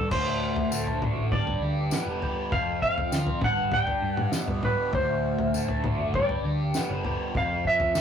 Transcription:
Already playing: G2 A4
0.11 D1 D2 C5, kick, floor tom, crash
0.56 floor tom
0.72 D1 A3, tambourine
0.87 floor tom
1.02 D3, floor tom, mid tom
1.15 A1
1.32 G1 G2 D5, kick, floor tom, mid tom
1.47 floor tom
1.60 D2 G4
1.91 B3, snare, tambourine
2.06 E1
2.22 G4, floor tom
2.52 F1 F2 F5, kick, floor tom
2.82 F5, kick
2.98 floor tom
3.12 D2 C4, snare, tambourine
3.27 floor tom
3.42 G1 G2 F#5, kick, floor tom, mid tom
3.72 D4 G5, floor tom, mid tom
3.87 floor tom
4.02 G2 G4
4.13 F#5, mid tom
4.32 B3, snare, tambourine
4.47 G2, floor tom
4.63 G4 B4, floor tom, mid tom
4.93 D1 D2 C5, kick, floor tom
5.39 floor tom
5.54 D1 A3, tambourine
5.69 floor tom
5.84 D3, floor tom, mid tom
5.98 F#1
6.14 G1 G2 D5, kick, floor tom, mid tom
6.29 floor tom
6.44 D2 G4
6.74 B3, snare, tambourine
6.90 F#1
6.95 C5
7.04 G4, floor tom
7.35 F1 F2 F5, kick, floor tom
7.65 E5, kick
7.80 floor tom
7.95 F1 C4, snare, tambourine

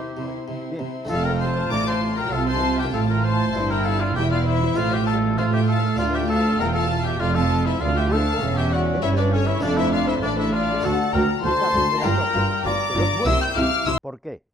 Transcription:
Already playing: C3 C4 E4 G4 C6
0.16 C3 C4 E4 C6
0.47 C3 C4 E4 C6
0.78 C3 C4 E4 C6
1.05 A3 C4 F4
1.09 F1 F2 A4 F5 A5
1.25 A#4 G5 A#5
1.40 C5 A5 C6
1.70 A1 A2 D5 A#5 D6
1.86 C5 A5 C6
2.16 A#4 G5 A#5
2.31 C2 C3 F4 A4 F5 A5
2.46 C5 A5 C6
2.77 G4 E5 G5
2.92 A1 A2 F4 A4 F5 A5
3.08 A#4 G5 A#5
3.23 C5 A5 C6
3.53 G1 G2 E4
3.70 A#4 G5 A#5
3.85 A4 F5 A5
4.00 F4 D5 F5
4.15 E1 E2 E4 G4 E5 G5
4.31 F4 D5 F5
4.46 E4 C5 E5
4.74 A1 A2 C4 F4 C5 F5
4.93 G4 E5 G5
5.07 A4 F5 A5
5.38 A2 A3 F4 C5 F5
5.53 G4 E5 G5
5.68 A4 F5 A5
5.96 D2 D4 F4 D5 F5
6.14 G4 E5 G5
6.28 A4 F5 A5
6.59 E1 E2 A#4 G5 A#5
6.74 A4 F5 A5
7.05 G4 E5 G5
7.20 F1 F2 F4 D5 F5
7.35 A4 F5 A5
7.66 E4 C5 E5
7.81 D2 F4 D5 F5
7.96 G4 E5 G5
8.11 D4 A4 F5 A5
8.39 E1 E2 C#4
8.57 G4 E5 G5
8.72 F#4 D5 F#5
9.02 G1 G2 C#4 E4 C#5 E5
9.17 D4 B4 D5
9.32 C#4 A4 C#5
9.47 E4 C#5 E5
9.59 F1 A3 D4 F4 A4 D5
9.63 F2
9.77 E4 C5 E5
9.92 F4 D5 F5
10.08 E4 C5 E5
10.22 A1 A2 D4 A4 D5
10.38 E4 C5 E5
10.52 F4 D5 F5
10.79 D2 A3 D4 F#4 F#5 A5
10.83 D2 A4
11.13 D2 F#4 A#4 G5 A#5
11.44 D2 F#4 C5 A5 C6
11.74 D2 F#4
12.00 G1 A#3 F4 G4 A#5
12.04 G2 A#4 G5
12.34 G1 G2 F4
12.64 G1 G2 F4 D5 A#5 D6
12.95 G1 G2 F4
13.22 C2 A#3 E4 G4 E5
13.26 C3 C6 E6
13.41 G5 E6 G6
13.55 C2 C3 E4 F5 D6 F6
13.86 C2 C3 E4 E5 C6 E6

